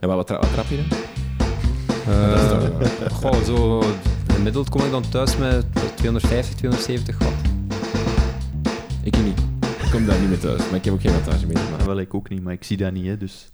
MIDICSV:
0, 0, Header, 1, 4, 480
1, 0, Start_track
1, 0, Tempo, 483871
1, 428, Time_signature, 4, 2, 24, 8
1, 11767, End_track
2, 0, Start_track
2, 0, Title_t, "Fingered electric bass"
2, 0, Program_c, 0, 33
2, 431, Note_on_c, 0, 36, 104
2, 746, Note_off_c, 0, 36, 0
2, 785, Note_on_c, 0, 38, 88
2, 892, Note_off_c, 0, 38, 0
2, 1155, Note_on_c, 0, 36, 85
2, 1363, Note_off_c, 0, 36, 0
2, 1391, Note_on_c, 0, 31, 104
2, 1627, Note_on_c, 0, 48, 94
2, 1642, Note_off_c, 0, 31, 0
2, 2050, Note_off_c, 0, 48, 0
2, 2108, Note_on_c, 0, 36, 85
2, 2319, Note_off_c, 0, 36, 0
2, 2347, Note_on_c, 0, 33, 98
2, 2664, Note_off_c, 0, 33, 0
2, 2715, Note_on_c, 0, 35, 77
2, 2817, Note_off_c, 0, 35, 0
2, 3073, Note_on_c, 0, 33, 89
2, 3282, Note_off_c, 0, 33, 0
2, 3306, Note_on_c, 0, 40, 108
2, 3518, Note_off_c, 0, 40, 0
2, 3538, Note_on_c, 0, 45, 107
2, 3859, Note_off_c, 0, 45, 0
2, 4025, Note_on_c, 0, 33, 88
2, 4132, Note_off_c, 0, 33, 0
2, 4144, Note_on_c, 0, 31, 97
2, 4251, Note_off_c, 0, 31, 0
2, 4263, Note_on_c, 0, 33, 99
2, 4582, Note_off_c, 0, 33, 0
2, 4625, Note_on_c, 0, 35, 86
2, 4732, Note_off_c, 0, 35, 0
2, 4986, Note_on_c, 0, 33, 94
2, 5409, Note_off_c, 0, 33, 0
2, 5470, Note_on_c, 0, 29, 92
2, 5786, Note_off_c, 0, 29, 0
2, 5948, Note_on_c, 0, 36, 102
2, 6054, Note_off_c, 0, 36, 0
2, 6075, Note_on_c, 0, 29, 87
2, 6177, Note_off_c, 0, 29, 0
2, 6193, Note_on_c, 0, 31, 96
2, 6507, Note_off_c, 0, 31, 0
2, 6551, Note_on_c, 0, 33, 85
2, 6656, Note_off_c, 0, 33, 0
2, 6911, Note_on_c, 0, 31, 88
2, 7121, Note_off_c, 0, 31, 0
2, 7151, Note_on_c, 0, 38, 102
2, 7361, Note_off_c, 0, 38, 0
2, 7392, Note_on_c, 0, 43, 103
2, 7707, Note_off_c, 0, 43, 0
2, 7869, Note_on_c, 0, 31, 93
2, 7975, Note_off_c, 0, 31, 0
2, 7986, Note_on_c, 0, 35, 82
2, 8093, Note_off_c, 0, 35, 0
2, 8109, Note_on_c, 0, 36, 97
2, 8426, Note_off_c, 0, 36, 0
2, 8463, Note_on_c, 0, 38, 85
2, 8571, Note_off_c, 0, 38, 0
2, 8827, Note_on_c, 0, 36, 94
2, 9039, Note_off_c, 0, 36, 0
2, 9069, Note_on_c, 0, 31, 101
2, 9280, Note_off_c, 0, 31, 0
2, 9304, Note_on_c, 0, 48, 109
2, 9623, Note_off_c, 0, 48, 0
2, 9789, Note_on_c, 0, 36, 93
2, 9895, Note_off_c, 0, 36, 0
2, 9910, Note_on_c, 0, 29, 92
2, 10016, Note_off_c, 0, 29, 0
2, 10029, Note_on_c, 0, 31, 101
2, 10346, Note_off_c, 0, 31, 0
2, 10390, Note_on_c, 0, 33, 85
2, 10496, Note_off_c, 0, 33, 0
2, 10753, Note_on_c, 0, 31, 92
2, 10963, Note_off_c, 0, 31, 0
2, 10991, Note_on_c, 0, 38, 98
2, 11202, Note_off_c, 0, 38, 0
2, 11225, Note_on_c, 0, 43, 103
2, 11544, Note_off_c, 0, 43, 0
2, 11709, Note_on_c, 0, 31, 88
2, 11767, Note_off_c, 0, 31, 0
2, 11767, End_track
3, 0, Start_track
3, 0, Title_t, "Muted fingered electric bass strokes"
3, 1035, Note_on_c, 9, 29, 42
3, 1134, Note_off_c, 9, 29, 0
3, 2957, Note_on_c, 9, 29, 47
3, 3056, Note_off_c, 9, 29, 0
3, 4867, Note_on_c, 9, 29, 41
3, 4966, Note_off_c, 9, 29, 0
3, 6797, Note_on_c, 9, 29, 45
3, 6896, Note_off_c, 9, 29, 0
3, 8711, Note_on_c, 9, 29, 45
3, 8810, Note_off_c, 9, 29, 0
3, 10636, Note_on_c, 9, 29, 43
3, 10735, Note_off_c, 9, 29, 0
3, 11767, End_track
4, 0, Start_track
4, 0, Title_t, "Drums"
4, 422, Note_on_c, 9, 49, 107
4, 424, Note_on_c, 9, 38, 116
4, 427, Note_on_c, 9, 36, 119
4, 521, Note_off_c, 9, 49, 0
4, 524, Note_off_c, 9, 38, 0
4, 526, Note_off_c, 9, 36, 0
4, 657, Note_on_c, 9, 42, 60
4, 756, Note_off_c, 9, 42, 0
4, 898, Note_on_c, 9, 42, 93
4, 907, Note_on_c, 9, 38, 105
4, 997, Note_off_c, 9, 42, 0
4, 1006, Note_off_c, 9, 38, 0
4, 1148, Note_on_c, 9, 42, 79
4, 1248, Note_off_c, 9, 42, 0
4, 1387, Note_on_c, 9, 42, 89
4, 1389, Note_on_c, 9, 36, 76
4, 1389, Note_on_c, 9, 38, 109
4, 1486, Note_off_c, 9, 42, 0
4, 1488, Note_off_c, 9, 36, 0
4, 1488, Note_off_c, 9, 38, 0
4, 1627, Note_on_c, 9, 36, 106
4, 1631, Note_on_c, 9, 42, 78
4, 1727, Note_off_c, 9, 36, 0
4, 1731, Note_off_c, 9, 42, 0
4, 1876, Note_on_c, 9, 38, 122
4, 1877, Note_on_c, 9, 42, 94
4, 1976, Note_off_c, 9, 38, 0
4, 1976, Note_off_c, 9, 42, 0
4, 2105, Note_on_c, 9, 42, 67
4, 2108, Note_on_c, 9, 36, 82
4, 2113, Note_on_c, 9, 38, 36
4, 2205, Note_off_c, 9, 42, 0
4, 2208, Note_off_c, 9, 36, 0
4, 2212, Note_off_c, 9, 38, 0
4, 2345, Note_on_c, 9, 42, 96
4, 2346, Note_on_c, 9, 36, 114
4, 2347, Note_on_c, 9, 38, 117
4, 2445, Note_off_c, 9, 42, 0
4, 2446, Note_off_c, 9, 36, 0
4, 2446, Note_off_c, 9, 38, 0
4, 2579, Note_on_c, 9, 42, 58
4, 2678, Note_off_c, 9, 42, 0
4, 2818, Note_on_c, 9, 42, 97
4, 2828, Note_on_c, 9, 38, 107
4, 2918, Note_off_c, 9, 42, 0
4, 2927, Note_off_c, 9, 38, 0
4, 3068, Note_on_c, 9, 42, 81
4, 3167, Note_off_c, 9, 42, 0
4, 3297, Note_on_c, 9, 42, 87
4, 3299, Note_on_c, 9, 38, 109
4, 3305, Note_on_c, 9, 36, 80
4, 3396, Note_off_c, 9, 42, 0
4, 3398, Note_off_c, 9, 38, 0
4, 3404, Note_off_c, 9, 36, 0
4, 3534, Note_on_c, 9, 42, 84
4, 3541, Note_on_c, 9, 36, 105
4, 3633, Note_off_c, 9, 42, 0
4, 3640, Note_off_c, 9, 36, 0
4, 3784, Note_on_c, 9, 38, 127
4, 3785, Note_on_c, 9, 42, 88
4, 3884, Note_off_c, 9, 38, 0
4, 3884, Note_off_c, 9, 42, 0
4, 4015, Note_on_c, 9, 42, 77
4, 4023, Note_on_c, 9, 38, 35
4, 4025, Note_on_c, 9, 36, 94
4, 4114, Note_off_c, 9, 42, 0
4, 4122, Note_off_c, 9, 38, 0
4, 4124, Note_off_c, 9, 36, 0
4, 4260, Note_on_c, 9, 42, 102
4, 4261, Note_on_c, 9, 38, 114
4, 4264, Note_on_c, 9, 36, 114
4, 4359, Note_off_c, 9, 42, 0
4, 4360, Note_off_c, 9, 38, 0
4, 4363, Note_off_c, 9, 36, 0
4, 4500, Note_on_c, 9, 42, 58
4, 4599, Note_off_c, 9, 42, 0
4, 4742, Note_on_c, 9, 42, 94
4, 4752, Note_on_c, 9, 38, 116
4, 4842, Note_off_c, 9, 42, 0
4, 4851, Note_off_c, 9, 38, 0
4, 4993, Note_on_c, 9, 42, 81
4, 5093, Note_off_c, 9, 42, 0
4, 5228, Note_on_c, 9, 42, 96
4, 5230, Note_on_c, 9, 38, 100
4, 5231, Note_on_c, 9, 36, 88
4, 5327, Note_off_c, 9, 42, 0
4, 5329, Note_off_c, 9, 38, 0
4, 5330, Note_off_c, 9, 36, 0
4, 5468, Note_on_c, 9, 42, 80
4, 5469, Note_on_c, 9, 36, 104
4, 5567, Note_off_c, 9, 42, 0
4, 5568, Note_off_c, 9, 36, 0
4, 5715, Note_on_c, 9, 38, 127
4, 5716, Note_on_c, 9, 42, 87
4, 5815, Note_off_c, 9, 38, 0
4, 5815, Note_off_c, 9, 42, 0
4, 5945, Note_on_c, 9, 42, 71
4, 5950, Note_on_c, 9, 36, 89
4, 5953, Note_on_c, 9, 38, 35
4, 6044, Note_off_c, 9, 42, 0
4, 6050, Note_off_c, 9, 36, 0
4, 6052, Note_off_c, 9, 38, 0
4, 6188, Note_on_c, 9, 42, 97
4, 6189, Note_on_c, 9, 36, 124
4, 6190, Note_on_c, 9, 38, 114
4, 6287, Note_off_c, 9, 42, 0
4, 6288, Note_off_c, 9, 36, 0
4, 6289, Note_off_c, 9, 38, 0
4, 6418, Note_on_c, 9, 42, 59
4, 6517, Note_off_c, 9, 42, 0
4, 6660, Note_on_c, 9, 42, 85
4, 6669, Note_on_c, 9, 38, 104
4, 6759, Note_off_c, 9, 42, 0
4, 6769, Note_off_c, 9, 38, 0
4, 6911, Note_on_c, 9, 42, 77
4, 7010, Note_off_c, 9, 42, 0
4, 7150, Note_on_c, 9, 42, 89
4, 7152, Note_on_c, 9, 38, 99
4, 7153, Note_on_c, 9, 36, 85
4, 7249, Note_off_c, 9, 42, 0
4, 7252, Note_off_c, 9, 38, 0
4, 7253, Note_off_c, 9, 36, 0
4, 7391, Note_on_c, 9, 36, 112
4, 7392, Note_on_c, 9, 42, 73
4, 7490, Note_off_c, 9, 36, 0
4, 7491, Note_off_c, 9, 42, 0
4, 7641, Note_on_c, 9, 38, 65
4, 7740, Note_off_c, 9, 38, 0
4, 7758, Note_on_c, 9, 38, 71
4, 7858, Note_off_c, 9, 38, 0
4, 7878, Note_on_c, 9, 38, 95
4, 7977, Note_off_c, 9, 38, 0
4, 7996, Note_on_c, 9, 38, 103
4, 8095, Note_off_c, 9, 38, 0
4, 8106, Note_on_c, 9, 42, 98
4, 8107, Note_on_c, 9, 38, 115
4, 8109, Note_on_c, 9, 36, 120
4, 8205, Note_off_c, 9, 42, 0
4, 8207, Note_off_c, 9, 38, 0
4, 8208, Note_off_c, 9, 36, 0
4, 8339, Note_on_c, 9, 42, 54
4, 8438, Note_off_c, 9, 42, 0
4, 8578, Note_on_c, 9, 42, 92
4, 8587, Note_on_c, 9, 38, 110
4, 8677, Note_off_c, 9, 42, 0
4, 8687, Note_off_c, 9, 38, 0
4, 8827, Note_on_c, 9, 42, 75
4, 8926, Note_off_c, 9, 42, 0
4, 9059, Note_on_c, 9, 42, 93
4, 9061, Note_on_c, 9, 38, 111
4, 9067, Note_on_c, 9, 36, 93
4, 9158, Note_off_c, 9, 42, 0
4, 9160, Note_off_c, 9, 38, 0
4, 9166, Note_off_c, 9, 36, 0
4, 9296, Note_on_c, 9, 42, 79
4, 9304, Note_on_c, 9, 36, 102
4, 9395, Note_off_c, 9, 42, 0
4, 9403, Note_off_c, 9, 36, 0
4, 9549, Note_on_c, 9, 38, 123
4, 9549, Note_on_c, 9, 42, 88
4, 9648, Note_off_c, 9, 38, 0
4, 9649, Note_off_c, 9, 42, 0
4, 9786, Note_on_c, 9, 42, 78
4, 9789, Note_on_c, 9, 36, 91
4, 9793, Note_on_c, 9, 38, 39
4, 9885, Note_off_c, 9, 42, 0
4, 9889, Note_off_c, 9, 36, 0
4, 9892, Note_off_c, 9, 38, 0
4, 10028, Note_on_c, 9, 36, 112
4, 10028, Note_on_c, 9, 42, 90
4, 10029, Note_on_c, 9, 38, 122
4, 10127, Note_off_c, 9, 36, 0
4, 10127, Note_off_c, 9, 42, 0
4, 10128, Note_off_c, 9, 38, 0
4, 10257, Note_on_c, 9, 42, 60
4, 10356, Note_off_c, 9, 42, 0
4, 10500, Note_on_c, 9, 42, 96
4, 10509, Note_on_c, 9, 38, 107
4, 10599, Note_off_c, 9, 42, 0
4, 10608, Note_off_c, 9, 38, 0
4, 10748, Note_on_c, 9, 42, 77
4, 10848, Note_off_c, 9, 42, 0
4, 10983, Note_on_c, 9, 42, 88
4, 10985, Note_on_c, 9, 38, 117
4, 10989, Note_on_c, 9, 36, 90
4, 11082, Note_off_c, 9, 42, 0
4, 11084, Note_off_c, 9, 38, 0
4, 11089, Note_off_c, 9, 36, 0
4, 11219, Note_on_c, 9, 42, 86
4, 11225, Note_on_c, 9, 36, 114
4, 11319, Note_off_c, 9, 42, 0
4, 11324, Note_off_c, 9, 36, 0
4, 11464, Note_on_c, 9, 38, 127
4, 11464, Note_on_c, 9, 42, 86
4, 11563, Note_off_c, 9, 38, 0
4, 11564, Note_off_c, 9, 42, 0
4, 11701, Note_on_c, 9, 42, 69
4, 11708, Note_on_c, 9, 36, 92
4, 11709, Note_on_c, 9, 38, 36
4, 11767, Note_off_c, 9, 36, 0
4, 11767, Note_off_c, 9, 38, 0
4, 11767, Note_off_c, 9, 42, 0
4, 11767, End_track
0, 0, End_of_file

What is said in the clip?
En wat, wat, tra- wat trap je dan? Eh, dat is toch- goh, zo gemiddeld kom ik dan thuis met wat, 250, 270 watt. Ik niet. Ik kom daar niet mee thuis, maar ik heb ook geen wattagemeter. Maar Ah, wel, ik ook niet, maar ik zie dat niet, hè, dus...